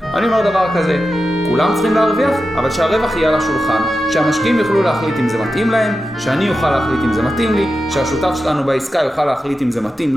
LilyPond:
<<
  \new Staff \with { instrumentName = "Oboe" } { \time 6/8 \key ges \major \tempo 4. = 56 ees''8 des''8 c''8 bes'4 aes'8 | a'4 ces''8 des''4. | c''8 bes'8 a'8 g'4 f'8 | ges'4 aes'8 bes'4 r8 | }
  \new Staff \with { instrumentName = "Harp" } { \time 6/8 \key ges \major << { des,8 f8 ees'8 aes'8 ees'8 c'8 | ges,8 a8 ees'8 a'8 ees'8 des'8 | bes,8 a8 d'8 f'8 d'8 a8 | ees,8 bes8 ees'8 ges'8 ees'8 c'8 | } \\ { <f des' aes'>2.~ | <f des' aes'>2. | r2. | r2. | } >> }
>>